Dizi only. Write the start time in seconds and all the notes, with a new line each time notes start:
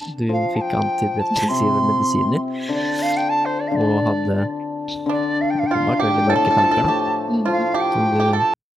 0.32 F5
0.55 A5
0.61 G5
1.19 A5
1.48 C6
2.74 D5
3.02 F5
3.17 G5
3.29 A5
3.45 C5
3.60 D5
3.68 F5
3.75 D5
5.11 D5
5.41 F5
5.50 G5
5.59 F5
5.66 G5
5.74 F5
6.01 G5
6.33 A5
7.52 F5
7.80 G5
8.38 A5